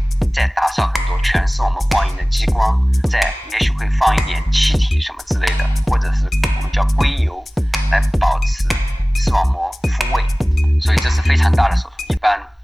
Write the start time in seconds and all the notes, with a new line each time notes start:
Already playing: F1
0.11 shaker
0.22 kick, shaker
0.38 C2, shaker
0.67 shaker
0.78 kick, shaker
0.95 F1, finger snap, shaker
1.24 shaker
1.35 F1, kick, shaker
1.52 shaker
1.80 F1, shaker
1.91 finger snap, kick, shaker
2.09 shaker
2.20 F1
2.37 shaker
2.48 kick, shaker
2.65 C2, shaker
2.94 shaker
3.04 kick, shaker
3.21 D#1, finger snap, shaker
3.50 shaker
3.61 G1, kick, shaker
3.78 shaker
4.06 G1, shaker
4.18 finger snap, kick, claves, shaker
4.35 shaker
4.45 G1
4.63 shaker
4.74 kick, shaker
4.90 D2, claves, shaker
5.20 shaker
5.31 kick, shaker
5.46 G1, finger snap, shaker
5.59 claves
5.76 shaker
5.87 G1, kick, shaker
6.04 shaker
6.32 G1, claves, shaker
6.44 finger snap, kick, shaker
6.61 shaker
6.72 G1
6.89 shaker
7.01 kick, claves, shaker
7.17 D2, shaker
7.46 shaker
7.57 kick, shaker
7.74 G1, finger snap, claves, shaker
8.03 shaker
8.14 F1, kick, shaker
8.31 shaker
8.42 claves
8.59 F1, shaker
8.70 finger snap, kick, shaker
8.88 shaker
8.99 F1
9.15 claves, shaker
9.27 kick, shaker
9.43 C2, shaker
9.73 shaker
9.84 kick, claves, shaker
10.00 F1, finger snap, shaker
10.29 shaker
10.40 D2, kick, shaker
10.57 claves, shaker
10.84 D2, shaker
10.97 finger snap, kick, shaker
11.15 shaker
11.25 D#2, claves
11.43 shaker
11.53 kick, shaker
11.70 A#1, shaker
11.99 claves, shaker
12.10 kick, shaker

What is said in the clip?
再打上很多全是我们光影的激光，再也许会放一点气体什么之类的，或者是我们叫硅油，来保持视网膜复位。所以这是非常大的手术，一般